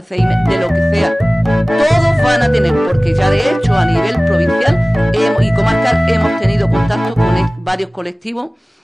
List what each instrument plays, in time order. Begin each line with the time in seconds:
0.18 fingered electric bass A1, ney F#5, darbuka dum
0.32 darbuka tek
0.46 accordion A3 C#4 E4 A4, ney E5, darbuka tek
0.57 darbuka tek
0.69 fingered electric bass E2, ney D5, darbuka tek
0.84 darbuka tek
0.91 ney D5
0.97 accordion A3 C#4 E4 A4, ney C#5, darbuka tek
1.20 fingered electric bass A1, ney E5, darbuka dum
1.45 accordion A3 C#4 E4 A4, ney C#5, darbuka tek
1.66 accordion A3 C#4 E4 A4, ney D5, darbuka tek
1.88 fingered electric bass G1, ney E5, darbuka dum
2.06 darbuka tek
2.18 accordion G3 B3, ney D5, darbuka tek
2.22 accordion D4 G4
2.30 darbuka tek
2.41 fingered electric bass D2, ney B4, darbuka tek
2.56 darbuka tek
2.69 accordion G3 B3 D4, ney A4, darbuka tek
2.74 accordion G4
2.88 ney C#5
2.92 fingered electric bass G1, ney B4, darbuka dum
3.18 accordion G3 B3 D4 G4, darbuka tek
3.40 accordion G3 B3 D4 G4, darbuka tek
3.53 darbuka tek
3.64 fingered electric bass A1, ney F#5, darbuka dum
3.78 darbuka tek
3.93 accordion A3 C#4 E4 A4, ney E5
4.04 darbuka tek
4.15 fingered electric bass E2, darbuka tek
4.19 ney D5
4.30 darbuka tek
4.46 accordion A3 C#4 E4 A4, ney C#5
4.67 fingered electric bass A1, ney E5, darbuka dum
4.94 accordion A3 C#4 E4 A4, ney C#5, darbuka tek
5.16 accordion A3 C#4 E4 A4, ney D5, darbuka tek
5.28 darbuka tek
5.38 fingered electric bass A1, darbuka dum
5.43 ney E5
5.53 darbuka tek
5.67 accordion A3 C#4 E4 A4, darbuka tek
5.91 fingered electric bass E2, darbuka tek
6.06 darbuka tek
6.21 accordion A3 C#4 E4 A4, darbuka tek
6.33 darbuka tek
6.44 fingered electric bass A1, darbuka dum
6.57 darbuka dum
6.70 accordion A3 C#4 E4 A4, darbuka dum
6.82 darbuka dum
6.93 accordion A3 C#4 E4 A4, darbuka tek
7.05 darbuka tek
7.16 fingered electric bass A1, accordion A3 C#4 E4 A4, ney A5, darbuka dum